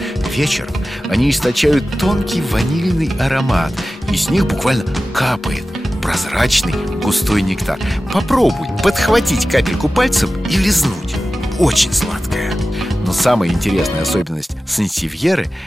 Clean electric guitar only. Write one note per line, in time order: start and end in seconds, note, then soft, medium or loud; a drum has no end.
0.26 0.39 G#3 medium
0.55 muted clean electric guitar stroke soft
0.75 0.82 G#3 medium
0.85 muted clean electric guitar stroke soft
1.04 1.11 A#3 medium
1.14 1.28 G#3 medium
1.44 muted clean electric guitar stroke soft
1.73 1.86 G#3 medium
1.92 1.99 A#3 medium
2.02 2.16 F#3 medium
2.22 muted clean electric guitar stroke soft
2.32 2.45 A#3 medium
2.61 2.75 G#3 medium
2.91 muted clean electric guitar stroke soft
3.11 3.17 G#3 medium
3.20 muted clean electric guitar stroke soft
3.40 3.46 A#3 medium
3.50 3.63 G#3 medium
3.79 muted clean electric guitar stroke soft
4.08 4.22 G#3 medium
4.28 4.35 A#3 medium
4.38 4.51 G#3 medium
4.57 muted clean electric guitar stroke soft
4.67 4.81 B3 medium
4.97 5.10 G#3 medium
5.26 muted clean electric guitar stroke soft
5.46 5.52 G#3 medium
5.56 muted clean electric guitar stroke soft
5.75 5.82 B3 medium
5.85 5.98 G#3 medium
6.14 muted clean electric guitar stroke soft
6.43 6.57 G#3 medium
6.63 6.70 B3 medium
6.73 6.87 G#3 medium
6.92 muted clean electric guitar stroke soft
7.02 7.16 B3 medium
7.32 7.45 G#3 medium
7.62 muted clean electric guitar stroke soft
7.81 7.88 G#3 medium
7.91 muted clean electric guitar stroke soft
8.10 8.17 B3 medium
8.20 8.34 G#3 medium
8.49 muted clean electric guitar stroke soft
8.79 8.92 G#3 medium
8.98 9.05 B3 medium
9.08 9.22 C#4 medium
9.28 muted clean electric guitar stroke soft
9.38 9.51 B3 medium
9.67 9.80 G#3 medium
9.96 muted clean electric guitar stroke soft
10.16 10.23 G#3 medium
10.26 muted clean electric guitar stroke soft
10.45 10.52 A#3 medium
10.55 10.68 G#3 medium
10.85 muted clean electric guitar stroke soft
11.14 11.27 G#3 medium
11.34 11.40 B3 medium
11.43 11.57 B3 medium
11.63 muted clean electric guitar stroke soft
11.73 11.86 D#4 medium
12.02 12.16 G#3 medium
12.32 muted clean electric guitar stroke soft
12.51 12.58 G#3 medium
12.61 muted clean electric guitar stroke soft
12.81 12.88 B3 medium
12.91 13.04 G#3 medium
13.20 muted clean electric guitar stroke soft
13.49 13.63 G#3 medium
13.69 13.76 B3 medium
13.78 13.92 C#4 medium
13.98 muted clean electric guitar stroke soft
14.08 14.22 B3 medium